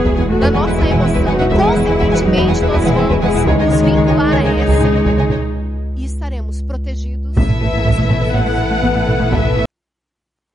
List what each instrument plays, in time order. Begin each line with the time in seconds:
Already playing: sub bass E1, analog synth pad E3 G#3 F#4 B4, trombone section F#3 G#3, cello section B3, viola section G#4, french horn section B4
0.04 double bass section E2, analog synth bass E2, synth arpeggio sound E3, violin section B4 E5, taiko
0.16 analog synth bass E2, double bass section E2, synth arpeggio sound E4, violin section B4 F#5 G#5
0.30 analog synth bass E2, cello section A3, viola section F#4, french horn section A4
0.41 analog synth bass E2, double bass section E2, synth arpeggio sound E3, violin section B4 E5
0.53 double bass section E2, analog synth bass E3, cello section G#3, synth arpeggio sound B3, viola section E4, french horn section G#4, violin section B4 F#5 G#5
0.66 double bass section E2, analog synth bass E2, synth arpeggio sound G#3, violin section B4 E5 F#5
0.78 analog synth bass E2, double bass section E2, synth arpeggio sound E3, violin section B4 E5, taiko
0.90 double bass section E2, analog synth bass E3, synth arpeggio sound B3, violin section B4 F#5 G#5, taiko low-mid
1.00 double bass section E2, analog synth bass E3, synth arpeggio sound B3, violin section B4 E5 F#5
1.13 analog synth bass E2, double bass section E2, synth arpeggio sound E3, violin section B4 E5, taiko
1.26 double bass section E2, analog synth bass E3, cello section F#3, synth arpeggio sound B3, viola section D#4, french horn section F#4, violin section B4 F#5 G#5
1.39 double bass section E2, analog synth bass E2, synth arpeggio sound E4, violin section B4 E5 F#5, taiko low-mid
1.50 analog synth bass E2, double bass section E2, synth arpeggio sound E3, cello section G#3, viola section E4, french horn section G#4, violin section B4 E5, taiko
1.63 double bass section E2, analog synth bass E3, synth arpeggio sound B3, violin section B4 F#5 G#5
1.74 double bass section E2, analog synth bass E3, synth arpeggio sound B3, violin section F#5
1.78 violin section B4 E5
1.86 double bass section E2, analog synth bass E3, synth arpeggio sound B3, violin section B4 G#5
1.91 violin section F#5
1.99 analog synth bass E2, double bass section E2, synth arpeggio sound E3, violin section B4 E5, taiko
2.11 analog synth bass E2, double bass section E2, synth arpeggio sound E4, violin section B4 F#5 G#5
2.24 analog synth bass E2, cello section F#3, viola section D#4, french horn section F#4
2.37 double bass section E2, analog synth bass E2, synth arpeggio sound E3, violin section B4 E5
2.47 double bass section E2, analog synth bass E3, cello section G#3, synth arpeggio sound B3, viola section E4, french horn section G#4, violin section B4 F#5 G#5
2.60 analog synth bass E2, double bass section E2, synth arpeggio sound G#3, violin section B4 E5 F#5
2.72 analog synth bass E2, double bass section E2, synth arpeggio sound E3, violin section B4 E5, taiko
2.85 double bass section E2, analog synth bass E3, synth arpeggio sound B3, violin section B4 F#5 G#5, taiko low-mid
2.96 double bass section E2, analog synth bass E3, synth arpeggio sound B3, violin section B4 E5 F#5
3.09 double bass section E2, analog synth bass E2, synth arpeggio sound E3, violin section B4 E5, taiko
3.21 double bass section E2, analog synth bass E3, cello section G#3, synth arpeggio sound B3, viola section E4, french horn section G#4, violin section B4 F#5 G#5
3.34 double bass section E2, analog synth bass E2, synth arpeggio sound E4, violin section B4 E5 F#5, taiko low-mid
3.46 double bass section C#2, sub bass C#2, analog synth bass C#2, synth arpeggio sound C#3, analog synth pad D#3 G#3 G#4 C#5, cello section D#3, trombone section D#3 G#3, viola section G#3, french horn section D#4, violin section G#4 C#5, taiko
3.59 double bass section C#2, analog synth bass C#3, synth arpeggio sound C#4, violin section C#5 D#5 G#5
3.71 double bass section C#2, analog synth bass C#3, synth arpeggio sound C#4, violin section C#5 D#5
3.83 double bass section C#2, analog synth bass C#3, synth arpeggio sound C#4, violin section C#5 D#5 G#5
3.95 analog synth bass C#2, double bass section C#2, synth arpeggio sound C#3, violin section G#4 C#5, taiko
4.07 analog synth bass C#2, double bass section C#2, synth arpeggio sound D#4, violin section C#5 D#5 G#5
4.20 analog synth bass C#2
4.31 analog synth bass C#2, double bass section C#2, synth arpeggio sound C#3, violin section G#4 C#5
4.43 double bass section C#2, analog synth bass C#3, cello section G#3, synth arpeggio sound C#4, viola section D#4, french horn section G#4, violin section C#5 D#5 G#5
4.56 analog synth bass C#2, double bass section C#2, synth arpeggio sound G#3, violin section C#5 D#5
4.68 analog synth bass C#2, double bass section C#2, synth arpeggio sound C#3, violin section G#4 C#5, taiko
4.80 double bass section C#2, analog synth bass C#3, synth arpeggio sound C#4, violin section C#5 D#5 G#5, taiko low-mid
4.92 double bass section C#2, analog synth bass C#3, synth arpeggio sound C#4, violin section C#5 D#5
5.05 analog synth bass C#2, double bass section C#2, synth arpeggio sound C#3, violin section G#4 C#5, taiko
5.17 double bass section C#2, analog synth bass C#3, synth arpeggio sound C#4, violin section C#5 D#5 G#5
5.29 analog synth bass C#2, double bass section C#2, synth arpeggio sound D#4, violin section C#5 D#5, taiko low-mid
7.36 sub bass A1, double bass section A1, analog synth bass A2, cello section A2, analog synth pad E3 B3 A4 B4, trombone section E3 A3, synth arpeggio sound A3, french horn section B3 B4, viola section B3 E4, violin section A4 B4 E5, taiko
7.49 analog synth bass A2, taiko low-mid
7.61 double bass section A1, analog synth bass A2, cello section A2, viola section A3, synth arpeggio sound E4
7.73 analog synth bass A2, cello section A2, viola section B3, synth arpeggio sound E4
7.85 double bass section A1, analog synth bass A2, cello section A2, synth arpeggio sound A3, viola section B3, taiko
7.97 cello section A2, analog synth bass A3, viola section B3, synth arpeggio sound A4, taiko low-mid
8.09 double bass section A1, analog synth bass A2, cello section A2, viola section A3, synth arpeggio sound B4, taiko low-mid
8.21 analog synth bass A2, cello section A2, viola section B3, synth arpeggio sound B4
8.33 double bass section A1, analog synth bass A2, cello section A2, synth arpeggio sound A3, viola section B3, violin section F#5
8.46 cello section A2, analog synth bass A3, viola section B3, synth arpeggio sound A4
8.58 double bass section A1, analog synth bass A2, cello section A2, viola section A3, synth arpeggio sound B4
8.71 analog synth bass A3
8.82 double bass section A1, analog synth bass A2, cello section A2, synth arpeggio sound A3, viola section B3
8.94 cello section A2, analog synth bass A2, viola section B3, synth arpeggio sound B4
9.07 double bass section A1, cello section A2, analog synth bass A2, viola section A3, synth arpeggio sound B4, taiko low-mid
9.19 cello section A2, analog synth bass A3, viola section B3, synth arpeggio sound A4, taiko low-mid
9.31 double bass section A1, cello section A2, analog synth bass A2, synth arpeggio sound A3, viola section B3, violin section E5, taiko
9.45 analog synth bass A2, taiko low-mid
9.56 double bass section A1, cello section A2, analog synth bass A2, viola section A3, synth arpeggio sound E4